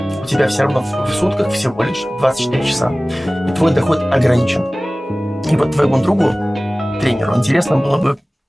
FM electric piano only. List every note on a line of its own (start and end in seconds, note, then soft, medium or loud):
0.00 0.27 D#3 medium
0.00 0.27 D#4 medium
0.00 0.28 G4 medium
0.00 0.28 C#5 medium
0.00 0.29 E5 medium
0.31 0.51 G#3 medium
0.31 0.52 G#4 medium
0.31 0.53 B4 medium
0.31 0.53 D#5 medium
0.31 0.53 F#5 medium
0.53 1.35 G#3 medium
0.53 1.36 G#4 medium
0.53 1.36 B4 medium
0.53 1.36 D#5 medium
0.53 1.37 G#5 medium
1.40 2.51 G#3 medium
1.40 2.51 G#4 medium
1.40 2.52 B4 medium
1.40 2.52 D#5 medium
1.40 2.53 G#5 medium
2.51 3.20 C#3 medium
2.51 3.20 C#4 medium
2.51 3.20 F4 medium
2.51 3.21 A4 medium
2.51 3.21 B4 medium
2.51 2.61 D5 medium
2.60 3.24 E5 medium
3.24 3.45 F#3 medium
3.24 3.45 C#4 medium
3.24 3.46 G#4 medium
3.24 3.46 A4 medium
3.24 3.46 E5 medium
3.46 4.28 F#3 medium
3.46 4.29 C#4 medium
3.46 4.29 A4 medium
3.46 3.53 D#5 medium
3.46 4.29 G#5 medium
3.56 4.33 E4 medium
4.34 5.44 F#3 medium
4.34 5.44 C#4 medium
4.34 5.45 G#4 medium
4.34 5.45 A4 medium
4.34 5.45 E5 medium
5.44 6.12 D#3 medium
5.44 6.13 D#4 medium
5.44 6.13 G4 medium
5.44 6.14 C#5 medium
5.44 5.53 D#5 medium
5.53 6.17 E5 medium
6.17 6.38 G#3 medium
6.17 6.38 G#4 medium
6.17 6.38 B4 medium
6.17 6.39 D#5 medium
6.17 6.39 F#5 medium
6.39 7.21 G#3 medium
6.39 7.21 G#4 medium
6.39 7.22 B4 medium
6.39 7.22 F#5 medium
6.39 7.22 G#5 medium
7.26 8.03 G#3 medium
7.26 8.03 G#4 medium
7.26 7.36 A4 medium
7.26 8.03 D#5 medium
7.26 8.03 G#5 medium
7.34 8.03 B4 medium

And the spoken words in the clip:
у тебя все равно в, сутках всего лишь 24 часа. И твой доход ограничен. И вот твоему другу, тренеру, интересно было бы